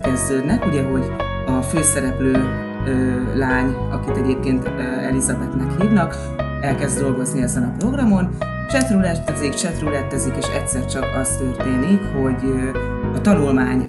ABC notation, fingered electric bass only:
X:1
M:4/4
L:1/16
Q:"Swing 16ths" 1/4=104
K:F#mix
V:1 name="Fingered electric bass" clef=bass
F,,,2 z F,,, F,,,2 F,,,2 F,,,2 F,,,2 F,,,2 F,,,2 | G,,,2 z G,,, G,,,2 G,,,2 G,,,2 G,,,2 G,,,2 B,,,2 | C,,2 z C,, C,,2 C,,2 C,,2 C,,2 C,,2 B,,,2- | B,,,2 z B,,, B,,,2 B,,,2 B,,,2 B,,,2 B,,,2 E,,,2 |
F,,,2 z F,,, F,,,2 F,,,2 F,,,2 F,,,2 F,,,2 F,,,2 | G,,,2 z G,,, G,,,2 G,,,2 G,,,2 G,,,2 G,,,2 B,,,2 |]